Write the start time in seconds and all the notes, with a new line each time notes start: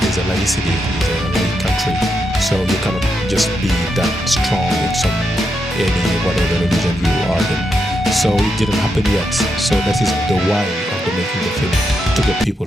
Already playing: D1 D2 A2 D3
0.01 snare, china
0.34 C#1 C#2 G#2 C#3, snare
0.68 B0 B1 F#2 B2, mid tom
0.84 floor tom
1.01 B0 B1 F#2 B2 B4, kick, open hi-hat
1.18 B0 B1 F#2 D5
1.34 A1 A2 E3 A3 D5, snare, open hi-hat
1.51 B0 B1 F#2
1.68 G1 G2 D3 G3 F#5, kick, open hi-hat
1.85 B0 B1 F#2
2.01 A1 A2 E3 A3, snare, open hi-hat
2.18 B0 B1 F#2
2.35 G1 G2 D3 G3 E5, kick, open hi-hat
2.52 B0 B1 F#2 D5
2.68 B0 B1 F#2 B2, snare, open hi-hat
2.85 B0 B1 F#2 C#5
3.02 A1 A2 E3 A3 B4, kick, open hi-hat
3.20 B0 B1 F#2
3.36 A1 A2 E3 A3, snare, open hi-hat
3.53 B0 B1 F#2
3.69 E1 E2 B2 E3 B4, kick, open hi-hat
3.86 E1 E2 B2 D5
4.03 D1 D2 A2 D3 D5, snare, open hi-hat
4.20 E1 E2 B2
4.36 C2 C3 G3 C4 F#5, kick, open hi-hat
4.54 E1 E2 B2
4.70 D2 D3 A3 D4, snare, open hi-hat
4.86 E1 E2 B2
5.03 A1 A2 E3 A3 E5, kick, open hi-hat
5.22 D5
5.36 E1 E2 B2 E3, snare, open hi-hat
5.54 C#5
5.71 B4, open hi-hat
5.87 G1 G2 D3 G3, kick
6.03 A1 A2 E3 A3, snare, open hi-hat
6.22 C#5
6.38 B0 B1 F#2 B2 D5, kick, open hi-hat
6.55 B0 B1 F#2
6.71 A1 A2 E3 A3, snare, open hi-hat
6.88 B0 B1 F#2
7.05 G1 G2 D3 G3 F#5, kick, open hi-hat
7.22 B0 B1 F#2 E5
7.38 A1 A2 E3 A3 F#5, snare, open hi-hat
7.54 B0 B1 F#2
7.72 G1 G2 D3 G3 F#5, kick, open hi-hat
7.89 B0 B1 F#2
8.05 B0 B1 F#2 B2, snare, open hi-hat
8.22 B0 B1 F#2
8.38 A1 A2 E3 A3 B5, kick, open hi-hat
8.55 B0 B1 F#2
8.72 A1 A2 E3 A3, snare, open hi-hat
8.89 B0 B1 F#2
9.05 E1 E2 B2 E3 B4, kick, open hi-hat
9.22 E1 E2 B2 D5
9.38 D1 D2 A2 D3 D5, snare, open hi-hat
9.55 E1 E2 B2
9.70 C2 C3 G3 C4 F#5, kick, open hi-hat
9.89 E1 E2 B2
10.06 D2 D3 A3 D4, snare, open hi-hat
10.23 E1 E2 B2
10.38 A2 E3 A3 E5
10.54 B4
10.73 E2 B2 E3
10.89 C#5
11.05 B4
11.23 G2 D3 G3
11.38 A2 E3 A3, snare
11.57 floor tom
11.72 B0 B1 F#2 B2 D5, kick, crash, china
11.90 kick
11.99 E5
12.06 B0, kick, china
12.23 B1 F#2 B2 F#5, kick
12.38 B0 B1 F#2 D5, snare, china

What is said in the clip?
is a laicity is a laic country, so you cannot just be that strong in some any whatever religion you are in. So it didn't happen yet. So that is the why of the making the film to get people